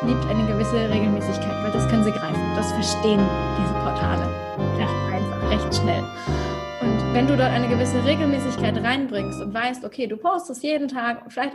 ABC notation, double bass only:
X:1
M:4/4
L:1/8
Q:1/4=106
K:Cm
V:1 name="Double bass" clef=bass
C,,3 G,,,3 C,, z | F,,3 C,,3 F,, z | G,,,3 D,, G,,, z D,, z | C,,3 G,,,3 G,,, z |
C,, z6 z |]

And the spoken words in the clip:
liebt eine gewisse Regelmäßigkeit, weil das können sie greifen. Das verstehen diese Portale recht einfach, recht schnell. Und wenn du dort eine gewisse Regelmäßigkeit reinbringst und weißt, okay, du postest jeden Tag, vielleicht